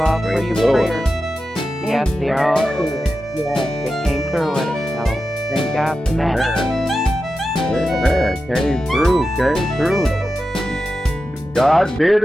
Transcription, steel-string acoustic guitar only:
0.06 1.02 A2 medium
0.55 1.03 E3 medium
0.55 1.04 A3 medium
0.55 1.04 C#4 medium
0.55 1.04 E4 medium
1.55 2.04 C#3 medium
2.06 2.55 D3 medium
2.56 3.04 D3 medium
2.56 3.04 A3 medium
2.56 3.04 D4 medium
2.56 3.05 F#4 medium
3.06 4.02 A2 medium
3.55 4.04 D3 medium
3.55 4.04 A3 medium
3.55 4.04 D4 medium
3.55 4.04 F#4 medium
4.05 4.53 D3 medium
4.54 5.03 D3 medium
4.54 5.04 A3 medium
4.54 5.04 D4 loud
4.54 5.04 F#4 loud
5.05 6.02 A2 medium
5.56 6.04 D3 medium
5.56 6.04 A3 medium
5.56 6.04 D4 medium
5.56 6.05 F#4 medium
6.06 7.02 A2 loud
6.55 6.85 E3 medium
6.55 6.85 A3 medium
6.55 6.85 C4 medium
6.55 6.85 E4 medium
6.86 7.06 C4 medium
6.86 7.05 E4 medium
7.05 8.02 E2 medium
7.56 8.04 E3 medium
7.56 8.04 A3 medium
7.56 8.04 C4 medium
7.56 8.05 E4 medium
8.06 8.54 D3 medium
8.55 9.04 D3 loud
8.55 9.04 A3 medium
8.55 9.04 D4 medium
8.55 9.04 F#4 loud
9.05 10.01 A2 medium
9.55 10.03 D3 medium
9.55 10.04 A3 medium
9.55 10.04 D4 medium
9.55 10.04 F#4 medium
10.06 11.02 G2 medium
10.55 11.03 D3 medium
10.55 11.04 G3 medium
10.55 11.04 B3 medium
10.55 11.04 G4 loud
11.05 11.54 D3 medium
11.55 11.84 D3 medium
11.55 11.85 G3 medium
11.55 11.85 B3 medium
11.55 11.84 G4 medium
11.85 11.99 B3 soft
11.85 11.99 G4 medium

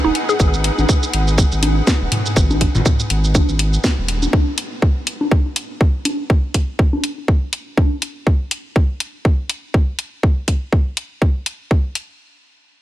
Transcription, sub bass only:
0.04 0.11 D#1 loud
0.40 0.70 G#1 loud
0.78 0.85 G#1 loud
1.13 1.44 G#1 medium
1.52 1.81 G#1 medium
2.01 2.08 D#1 loud
2.36 2.67 G#1 loud
2.75 2.82 G#1 loud
3.10 3.41 G#1 medium
3.49 3.78 G#1 medium
3.98 4.27 D#1 medium

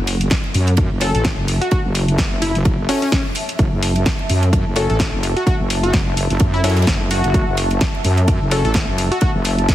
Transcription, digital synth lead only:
1.01 1.10 A4 medium
1.15 1.21 A4 medium
1.61 1.68 F#4 medium
1.72 1.80 F#4 medium
2.42 2.55 E4 medium
2.89 2.99 C#4 medium
3.02 3.09 C#4 medium
3.12 3.21 C#4 medium
4.76 4.85 A4 medium
4.90 4.96 A4 medium
5.37 5.43 F#4 medium
5.47 5.55 F#4 medium
5.83 5.93 F#4 medium
6.54 6.60 E4 medium
6.64 6.72 E4 medium
7.11 7.77 F#4 medium
8.51 8.60 A4 medium
8.65 8.71 A4 medium
9.12 9.18 F#4 medium
9.22 9.30 F#4 medium

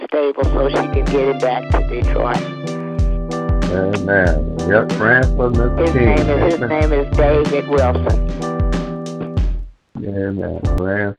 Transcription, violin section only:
0.75 1.04 G5 medium
1.08 1.55 F5 medium
1.59 2.00 E5 medium
2.03 2.32 D5 medium
2.34 2.63 D5 medium
5.84 6.14 G5 medium
6.17 6.65 F5 medium
6.69 7.11 E5 medium
7.15 7.43 D5 medium
7.45 7.74 D5 medium

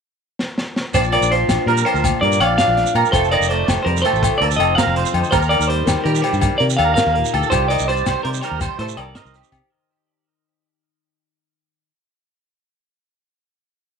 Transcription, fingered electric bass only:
0.94 1.18 A#1 medium
1.21 1.45 A#1 medium
1.48 1.57 A#1 medium
1.66 1.83 A#2 medium
1.94 2.10 D2 medium
2.22 2.38 G2 medium
2.40 2.56 A#1 medium
2.68 2.84 A#1 medium
2.95 3.03 A#2 medium
3.13 3.37 F1 medium
3.40 3.64 F1 medium
3.68 3.76 F1 medium
3.86 4.02 F2 medium
4.13 4.29 A1 medium
4.41 4.57 D2 medium
4.59 4.75 F1 medium
4.87 5.03 F1 medium
5.14 5.22 F2 medium
5.33 5.56 D#2 medium
5.59 5.83 D#2 medium
5.87 5.95 D#2 medium
6.05 6.21 D#3 medium
6.33 6.49 G2 medium
6.60 6.76 C3 medium
6.79 6.95 D#2 medium
7.06 7.22 D#2 medium
7.34 7.42 D2 medium
7.52 7.75 C2 medium
7.80 8.03 C2 medium
8.06 8.14 C2 medium
8.25 8.40 C3 medium
8.51 8.67 D#2 medium
8.79 8.95 A2 medium
8.97 9.13 C2 medium
9.25 9.41 C2 medium
9.52 9.60 C3 medium

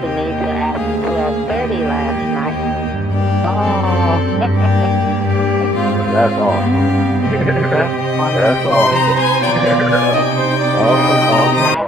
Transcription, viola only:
0.04 0.27 A#3 soft
0.28 0.75 A#3 soft
0.76 0.99 A#3 soft
1.00 1.46 A#3 soft
1.47 1.71 A#3 soft
1.71 2.41 A#3 soft
2.42 2.89 A#3 soft
3.14 3.60 A#3 soft
3.61 3.84 C4 medium
3.84 4.31 C4 soft
4.55 5.25 A#3 medium
5.27 5.74 A#3 soft
5.75 5.98 C4 medium
5.99 6.46 C4 soft
6.48 6.72 B3 soft
6.73 7.21 B3 soft
7.22 7.45 C4 soft
7.46 8.18 C4 soft
8.19 8.68 C4 soft
8.69 9.44 C5 medium
9.42 10.13 D5 medium
10.14 10.22 D#5 medium
10.37 10.60 C5 medium
10.60 10.84 D5 medium
10.85 11.55 D#5 medium
11.56 11.74 C5 medium

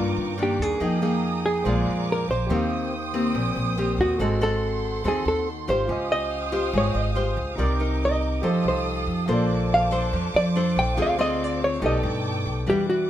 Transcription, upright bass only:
0.00 0.16 G2 medium
0.17 0.56 G2 medium
0.59 0.79 D#2 medium
0.80 1.62 F2 medium
1.65 1.85 A#1 medium
1.86 2.26 F2 medium
2.29 2.49 A#1 medium
2.50 3.31 D#2 medium
3.35 3.55 A#1 medium
3.56 3.96 A#1 medium
3.98 4.18 D#2 medium
4.19 5.01 G#1 loud
5.04 5.24 D#2 loud
5.25 5.65 D#2 medium
5.68 5.88 G#1 medium
5.89 6.70 C#2 medium
6.73 6.94 G#1 loud
6.95 7.34 G#1 medium
7.37 7.57 C#2 medium
7.58 8.39 C2 medium
8.43 8.63 F2 loud
8.64 9.04 C2 medium
9.07 9.27 F2 medium
9.28 10.09 A#1 loud
10.13 10.33 F2 medium
10.34 10.74 F2 medium
10.76 10.96 A#1 medium
10.97 11.78 D2 medium
11.82 12.02 B1 loud
12.03 12.43 G2 loud
12.46 12.66 B1 medium
12.67 13.09 E2 medium

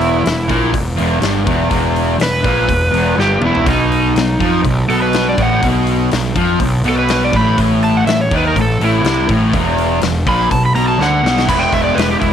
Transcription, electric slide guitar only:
0.00 0.72 E4 medium
2.23 3.16 B4 loud
3.20 3.42 G4 medium
3.45 3.67 E4 medium
3.69 4.63 D#4 medium
4.90 5.01 A4 medium
5.02 5.25 B4 medium
5.29 5.39 D5 medium
5.42 5.64 F#5 medium
6.89 6.98 A4 medium
6.99 7.21 B4 medium
7.24 7.34 D5 medium
7.36 7.58 B5 medium
7.84 7.95 A5 loud
7.97 8.07 F#5 medium
8.07 8.19 E5 medium
8.21 8.32 C#5 medium
8.37 8.46 B4 medium
8.47 8.57 A#4 medium
8.61 8.82 A4 medium
8.84 9.29 E4 loud
10.29 10.51 B5 medium
10.52 10.63 A5 medium
10.65 10.75 B5 medium
10.75 10.87 A#5 medium
10.88 10.99 A5 medium
11.02 11.48 F#5 medium
11.49 11.60 B5 medium
11.59 11.71 G5 medium
11.73 11.83 E5 medium
11.84 11.96 D5 medium
11.95 12.08 B4 medium
12.11 12.20 G4 medium
12.20 12.33 E4 medium

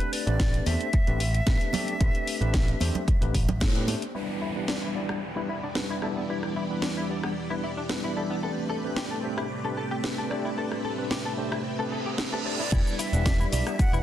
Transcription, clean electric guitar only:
4.15 4.22 E4 medium
4.42 4.49 E4 medium
4.68 4.75 D4 medium
4.82 4.89 E4 medium
5.09 5.13 B3 medium
5.37 5.40 E4 medium
5.49 5.56 E4 medium
5.63 5.67 D4 medium
5.90 5.96 E4 medium
6.03 6.07 A4 medium
6.17 6.21 B3 medium
6.30 6.37 E4 medium
6.56 6.63 E4 medium
6.83 6.90 D4 medium
6.97 7.03 E4 medium
7.24 7.27 B3 medium
7.50 7.54 E4 medium
7.64 7.70 E4 medium
7.77 7.81 D4 medium
8.04 8.10 E4 medium
8.17 8.21 A4 medium
8.30 8.34 B3 medium
8.43 8.50 A4 medium
8.70 8.77 A4 medium
8.97 9.04 G4 medium
9.11 9.17 A4 medium
9.38 9.42 E4 medium
9.65 9.68 A4 medium
9.77 9.84 A4 medium
9.91 9.95 G4 medium
10.18 10.25 A4 medium
10.31 10.35 D5 medium
10.45 10.49 E4 medium
10.58 10.65 A4 medium
10.85 10.92 A4 medium
11.11 11.18 G4 medium
11.25 11.32 A4 medium
11.52 11.56 E4 medium
11.79 11.83 A4 medium
11.92 11.99 A4 medium
12.06 12.10 G4 medium
12.33 12.39 A4 medium
12.46 12.50 D5 medium
12.60 12.63 E4 medium
12.72 12.79 E4 medium
12.99 13.06 E4 medium
13.26 13.33 D4 medium
13.40 13.46 E4 medium
13.67 13.70 B3 medium
13.93 13.97 E4 medium

